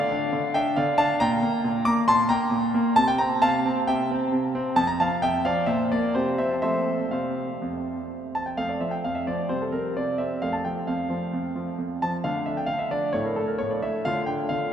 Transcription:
grand piano
Already playing: D5 F5
0.10 D4
0.33 D3
0.54 D4 E5 G5
0.76 D3 D5 F5
0.98 D4 F5 A5
1.20 A#2 G5 A#5
1.42 A#3
1.64 A#2
1.85 A#3 A#5 D6
2.08 A#2 A5 C6
2.29 A#3 G5 A#5
2.51 A#2
2.74 A#3
2.96 C3 A5
3.08 G5
3.18 C4 G5 A#5
3.42 C3 F5 A5
3.65 C4
3.87 C3 E5 G5
4.11 C4
4.32 C3
4.55 C4
4.76 F2 A5
4.87 A#5
5.00 F3 F5 A5
5.22 F2 E5 G5
5.45 F3 D5 F5
5.66 A#2 C5 E5
5.92 A#3 A#4 D5
6.15 C3 G4 C5
6.38 C4 C5 E5
6.62 F3 A3 C4 C5 E5
7.11 C3 C5 F5
7.62 F2
8.35 A5
8.46 G5
8.57 F2 A3 C4 F5
8.69 D5
8.81 F3 E5
8.91 G5
9.04 F2 F5
9.15 E5
9.27 F3 D5
9.49 C3 G3 C4 C5
9.62 A4
9.72 C4 A#4
9.97 C3 D5
10.18 C4 E5
10.42 F2 A3 C4 F5
10.53 A5
10.65 F3 G5
10.87 F2 F5
11.10 F3
11.33 F2
11.56 F3
11.78 F2
12.02 F3 A5
12.24 D3 A3 D4 F5
12.46 D4 E5
12.57 G5
12.66 D3 F5
12.79 E5
12.91 D4 D5
13.13 A2 A3 E4 C#5
13.25 A#4
13.36 A3 A4
13.47 A#4
13.58 A2 C#5
13.71 D5
13.82 A3 E5
14.05 D3 A3 F4 F5
14.26 D4 G5
14.49 D3 F5

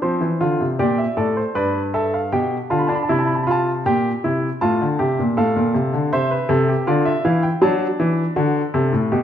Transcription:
grand piano
0.02 F3 C4 C5
0.21 E3
0.41 D3 F4
0.61 C3
0.79 A#2 G4 D5
0.98 E5
1.17 A2 A4 D5
1.37 C5
1.55 G2 B4 D5
1.94 A4 E5
2.14 F5
2.32 B2 G4 G5
2.70 D3 F4 A5
2.79 B5
2.87 D4 A5
2.95 B5
3.03 A5
3.09 C3 E4 B5
3.19 A5
3.27 B5
3.35 A5
3.43 F4 B5
3.51 A5
3.86 A#2 G4 G5
4.24 C3 E4
4.61 A2 F4 A5
4.81 D3
4.99 C3 G4
5.19 A#2
5.37 A2 A4 F5
5.56 A#2
5.74 C3
5.94 D3
6.13 C3 C5 E5
6.31 B4
6.49 C3 A4
6.68 G4
6.87 D3 F4 D5
7.05 E5
7.25 E3 E4 F5
7.43 G5
7.62 F#3 D4 A5
8.00 E3
8.36 D3 F#4
8.74 C3 A4
8.93 A2
9.12 B2 G4

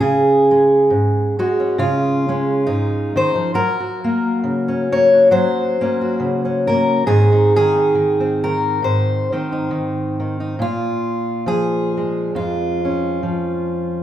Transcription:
steel-string acoustic guitar
Already playing: C#4
0.00 C#3 G#4
0.51 G#3
0.90 G#2
1.39 G#3 F#4
1.60 C#4
1.78 C#3 F4
2.29 G#3 C#4
2.67 G#2 D#4
3.16 D#3 C5
3.35 F3
3.54 F#3 A#4
3.80 F#4
4.04 A#3
4.44 C#3
4.68 C#4
4.92 A#3 C#5
5.13 F#4
5.31 F#3 C5
5.81 A#3 C#4
6.01 F#4
6.20 C#3
6.45 C#4
6.67 A#3 A#4
7.06 G#2 D#3 C4 D#4 G#4
7.32 D#4
7.56 D#3 G#4
7.76 D#4
7.95 D#3
8.20 C4
8.44 D#3 A#4
8.82 G#2 C5
9.32 D#3 C4
9.52 D#4
9.71 D#3
10.20 D#3
10.40 D#4
10.59 A#2 F4
11.46 F3 G#4
11.97 G#3
12.35 F2 F4
12.85 C#4
13.23 F3

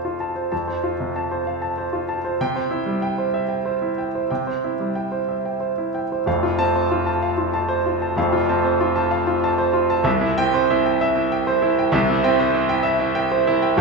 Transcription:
grand piano
Already playing: F2 C3 F4 C5 F5 A5
0.05 F4
0.20 A5
0.35 C5
0.52 F2 A5
0.68 C5
0.84 F4
1.00 C3
1.16 A5
1.32 C5
1.47 F5
1.62 A5
1.78 C5
1.93 F4
2.09 A5
2.25 C5
2.41 C3 G5
2.56 C5
2.71 E4
2.86 G3
3.02 G5
3.18 C5
3.34 E5
3.49 G5
3.66 C5
3.82 E4
3.98 G5
4.15 C5
4.31 C3 G5
4.47 C5
4.64 E4
4.80 G3
4.95 G5
5.12 C5
5.28 E5
5.45 G5
5.60 C5
5.78 E4
5.95 G5
6.12 C5
6.26 F1 F2 F5
6.43 F4
6.59 C4 A5
6.75 C5
6.91 F4
7.06 A5
7.23 F5
7.38 F4
7.54 A5
7.69 C5
7.86 F4
8.02 A5
8.16 F1 F2 F5
8.33 F4
8.49 C4 A5
8.64 C5
8.81 F4
8.96 A5
9.11 F5
9.27 F4
9.44 A5
9.58 C5
9.73 F4
9.90 A5
10.04 C2 C3 E5
10.21 E4
10.38 C4 G5
10.54 C5
10.70 E4
10.86 G5
11.01 E5
11.16 E4
11.32 G5
11.47 C5
11.62 E4
11.79 G5
11.92 C2 C3 E5
12.10 E4
12.24 C4 G5
12.39 C5
12.54 E4
12.69 G5
12.83 E5
12.99 E4
13.15 G5
13.32 C5
13.47 E4
13.62 G5
13.77 F1

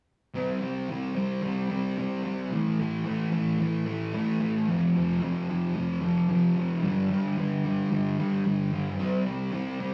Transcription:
distorted electric guitar
0.34 C3 G3 C4
0.61 G3 C4
0.89 C3 G3 C4
1.15 G3 C4
1.42 C3 G3 C4
1.70 G3 C4
1.98 C3 G3 C4
2.24 G3 C4
2.51 A2 E3 A3
2.79 E3 A3
3.05 A2 E3 A3
3.31 E3 A3
3.59 A2 E3 A3
3.86 E3 A3
4.14 A2 E3 A3
4.40 E3 A3
4.67 F2 C3 F3
4.96 C3 F3
5.22 F2 C3 F3
5.49 C3 F3
5.76 F2 C3 F3
6.01 C3 F3
6.29 F2 C3 F3
6.56 C3 F3
6.83 G2 D3 G3
7.11 D3 G3
7.38 G2 D3 G3
7.65 D3 G3
7.91 G2 D3 G3
8.18 D3 G3
8.45 G2 D3 G3
8.72 D3 G3
8.99 C3 G3 C4
9.26 G3 C4
9.52 C3 G3 C4
9.80 G3 C4

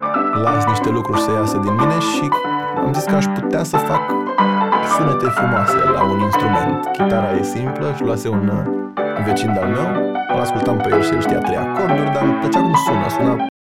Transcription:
honky-tonk piano
Already playing: D2
0.02 D5 D6
0.14 G3 B3 D4 E5 E6
0.33 D5 D6
0.47 D3 D5 D6
0.67 B4 B5
0.81 F#3 C4 D4 C5 C6
1.13 A2 D5 A5 D6
1.47 F#3 C4 D4
1.67 C5 C6
1.79 A2 D5 A5 D6
2.12 F#3 C4 D4
2.32 B4 B5
2.44 D3
2.76 F#3 C4 D4 A4 A5
2.94 G4 D5 G5
3.07 G2
3.42 G3 B3 D4
3.74 D2 A4 A5
3.94 B4 B5
4.08 G3 B3 D4
4.27 C5 C6
4.38 G1 G2 B4 B5
4.60 A4 A5
4.72 D1 D2 B4 B5
4.91 D5 D6
5.04 G3 B3 F4
5.25 E5 E6
5.37 G1 G2 F5 F6
5.56 E5 E6
5.68 C3 E5 E6
5.88 C5 C6
6.01 G3 C4 E4 B4 B5
6.20 C5 C6
6.33 D3 B4 B5
6.53 A4 A5
6.66 F#3 C4 D4
6.86 F#4 F#5
6.99 G2 G4 D5 G5
7.33 G3 B3 D4
7.66 D2
7.99 G3 B3 D4
8.33 G2
8.65 G3 B3 D4
8.97 D2 G4 B4 D5
9.16 E5
9.29 G3 B3 D4 F#5
9.48 E5
9.62 B2
9.95 G3 B3 D4 D5
10.15 F#5
10.29 B2 B4 D5 G5
10.60 G3 B3 D4
10.80 F#5
10.92 E3 G#4 B4 E5
11.25 G#3 B3 D4 F#5
11.44 G#5
11.57 B2
11.77 E5
11.89 G#3 B3 D4 C#5 E5 G5
12.21 A2 C#4
12.54 G3 A3 C#4 A5
12.74 B5
12.86 E2 C#5 E5 A5
13.19 G3 A3 C#4
13.39 G5

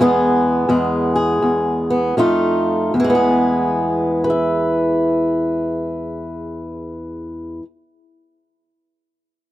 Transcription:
steel-string acoustic guitar
0.00 E2 G#3 B3 G#4
0.69 E2 G#3
1.16 G#4
1.42 E2
1.90 B3
2.17 F2 A3 D#4 F4
2.94 E2
3.00 E3
3.04 G#3
3.10 B3
3.15 G#4
4.24 B4
4.30 E5

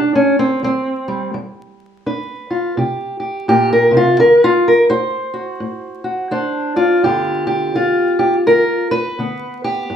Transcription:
steel-string acoustic guitar
Already playing: C3 D4
0.15 C#4
0.39 C4
0.63 G3 C4
1.08 G3
1.34 G3
2.06 D4 B4
2.50 F4
2.77 C3 G4
3.20 G4
3.48 A#2 G4
3.73 A#4
3.91 C3
3.97 F4
4.19 D3 A#4
4.44 F4
4.68 A#4
4.90 F#4 C5
5.34 F#4
5.60 A2
6.04 F#4
6.31 D4 F#4 C5
6.76 F4 D5
7.03 G2 D3 B3 F4 G4
7.47 G4
7.75 D3 F4
8.19 G4
8.46 D3 A#4
8.91 B4
9.19 D3 B3
9.64 G4
9.90 G2

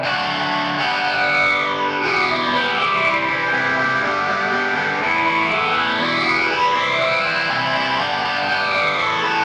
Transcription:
overdriven electric guitar
0.03 D3 F#3 A3 D4 F#4
0.78 D3 G3 B3 G4
2.03 E2 B2 E3 G3 B3 G4
2.28 E3 G3 B3 G4
2.54 E3 G3 B3 G4
2.79 C3 E3 G3 E4 G4
3.03 E3 G3 E4 G4
3.28 G3 E4 G4
3.52 C3 E3 G3 E4 G4
3.77 G3 E4 G4
4.02 G2 D3 G3 B3 D4 G4
4.27 G3 B3 D4 G4
4.51 G3 B3 D4 G4
4.75 G2 D3 G3 B3 D4 G4
5.00 A2 E3 A3 B3 E4
5.25 A3 B3 E4
5.50 A2 E3 A3 B3 E4
5.74 A3 B3 E4
5.99 E2 B2 E3 G3 B3 E4
6.24 E3 G3 B3 E4
6.49 E3 G3 B3 E4
6.73 C3 E3 G3 C4 E4
6.99 E3 G3 C4 E4
7.23 G3 C4 E4
7.48 C3 E3 G3 C4 E4
7.73 G3 C4 E4
7.98 G2 D3 G3 B3 D4 G4
8.23 G3 B3 D4 G4
8.48 G3 B3 D4 G4
8.73 G2 D3 G3 B3 D4 G4
8.97 A2 E3 A3 B3 A4
9.22 A3 B3 A4

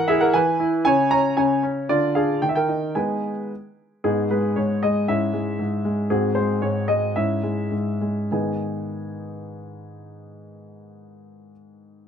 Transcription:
grand piano
Already playing: E3 A#4 F#5
0.08 E4 G#4 E5
0.21 A#4 F#5
0.34 E3 B4 G#5
0.60 E4
0.85 C#3 C#5 G#5
1.11 C#4 C#5 A#5
1.37 C#3 C#5 G#5
1.63 C#4
1.89 D3 F4 D5
2.15 D4 G#4 F5
2.42 D#3 G5
2.49 E5
2.55 A#4 G5
2.69 D#4
2.95 G#3 B3 D#4 B4 G#5
4.04 G#2 B3 D#4 G#4
4.31 G#3 B4
4.56 G#2 C#5
4.83 G#3 D#5
5.08 G#2 C#4 E4 E5
5.33 G#3
5.59 G#2
5.85 G#3
6.10 G#2 C4 F#4 G#4
6.35 G#3 C5
6.62 G#2 C#5
6.88 G#3 D#5
7.16 G#2 C#4 E4 E5
7.43 G#3
7.72 G#2
8.01 G#3
8.31 G#2 D#3 B3 D#4 G#4 B4 G#5

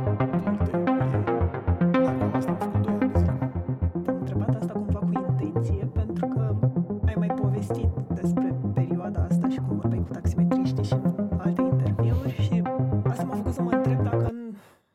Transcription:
synth arpeggio sound
0.07 G#2
0.20 C3
0.33 F3
0.47 G#3
0.60 F2
0.74 F3
0.87 C4
1.00 C3
1.14 G#2
1.27 A#2
1.41 F2
1.54 C3
1.68 F2
1.81 F3
1.94 C4
2.08 C3
2.21 G#2
2.34 C3
2.48 F3
2.61 G#3
2.75 G#2
2.88 G#3
3.02 C4
3.15 F2
3.28 C3
3.42 C3
3.55 F2
3.68 C3
3.82 F2
3.95 F3
4.08 C4
4.22 C3
4.35 G#2
4.48 C3
4.62 F3
4.75 G#3
4.89 F2
5.02 F3
5.16 C4
5.29 C3
5.42 G#2
5.56 A#2
5.69 F2
5.83 C3
5.96 F2
6.09 F3
6.23 C4
6.36 C3
6.49 G#2
6.63 C3
6.76 F3
6.90 G#3
7.03 F2
7.17 F3
7.30 C4
7.43 C3
7.57 G#2
7.70 A#2
7.83 F2
7.97 C3
8.10 F2
8.24 F3
8.37 C4
8.50 C3
8.64 G#2
8.77 C3
8.91 F3
9.04 G#3
9.17 F2
9.31 F3
9.44 C4
9.58 C3
9.71 G#2
9.84 A#2
9.98 F2
10.11 C3
10.24 F2
10.38 F3
10.51 C4
10.65 C3
10.78 G#2
10.92 C3
11.05 F3
11.18 G#3
11.32 F2
11.45 F3
11.59 C4
11.72 C3
11.85 G#2
11.99 A#2
12.12 F2
12.25 C3
12.39 G#2
12.52 F3
12.66 C4
12.79 C3
12.92 G#2
13.06 C3
13.19 F3
13.32 G#3
13.46 F2
13.59 F3
13.72 C4
13.86 C3
13.99 G#2
14.13 A#2

